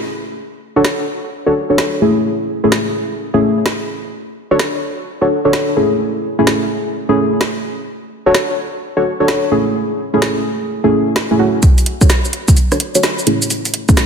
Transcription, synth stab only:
Already playing: A3 C#4 E4 G#4
0.76 D4 F#4 A4 C#5
1.46 D4 F#4 A4 C#5
1.70 D4 F#4 A4 C#5
2.02 A3 C#4 E4 G#4
2.64 A3 C#4 E4 G#4
3.34 A3 C#4 E4 G#4
4.51 D4 F#4 A4 C#5
5.21 D4 F#4 A4 C#5
5.45 D4 F#4 A4 C#5
5.77 A3 C#4 E4 G#4
6.39 A3 C#4 E4 G#4
7.09 A3 C#4 E4 G#4
8.26 D4 F#4 A4 C#5
8.97 D4 F#4 A4 C#5
9.20 D4 F#4 A4 C#5
9.52 A3 C#4 E4 G#4
10.14 A3 C#4 E4 G#4
10.84 A3 C#4 E4 G#4
11.31 A3 C#4 E4 G#4
11.39 A3 C#4 E4 F#4
12.01 D4 F#4 A4 C#5
12.72 D4 F#4 A4 C#5
12.95 D4 F#4 A4 C#5
13.27 A3 C#4 E4 G#4
13.89 A3 C#4 E4 G#4

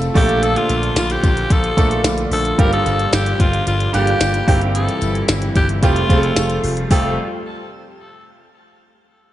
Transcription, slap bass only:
0.15 A#1
0.70 A#1
0.96 A#1
1.24 A#1
1.50 A#1
1.77 A#1
2.04 A#1
2.31 A#1
2.59 G1
2.86 G1
3.13 G1
3.40 G1
3.67 G1
3.94 G1
4.21 G1
4.48 G1
5.02 G1
5.29 G1
5.56 G1
5.83 F1
6.10 F1
6.37 F1
6.64 F1
6.91 F1

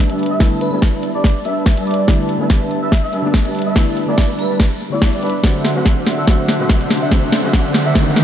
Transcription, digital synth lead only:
0.31 E5
0.61 B4
1.15 D5
1.24 D5
1.45 E5
1.87 D5
1.99 D5
2.82 E5
3.03 E5
3.66 E5
4.08 D5
4.39 B4
4.92 D5
6.18 E5
7.02 E5
7.86 E5

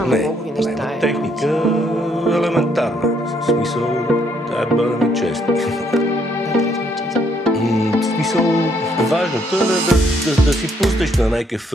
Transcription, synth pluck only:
0.11 A3 D4 F4 A4
0.58 A3 D4 F4 A4
1.03 A3 D4 F4 A4
1.64 A3 D4 F4 A4
2.26 A3 D4 F4 A4
2.56 D3 A#3 D4 F4 A#4
3.03 D3 A#3 D4 F4 A#4
3.48 D3 A#3 D4 F4 A#4
4.09 D3 A#3 D4 F4 A#4
4.70 D3 A#3 D4 F4 A#4
5.01 A#3 D4 G4 A#4
5.48 A#3 D4 G4 A#4
5.93 A#3 D4 G4 A#4
6.54 A#3 D4 G4 A#4
7.15 A#3 D4 G4 A#4
7.46 A3 C4 E4 A4
7.93 A3 C4 E4 A4
8.38 A3 C4 E4 A4
8.99 A3 C4 E4 A4
9.60 A3 C4 E4 A4
9.91 A3 D4 F4 A4
10.38 A3 D4 F4 A4
10.83 A3 D4 F4 A4

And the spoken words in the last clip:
аналогови неща. Не, не техника елементарна. В смисъл, да бъдем честни. Да, трябва да сме честни. в смисъл, важното е да, да, да, да си пуснеш на някакъв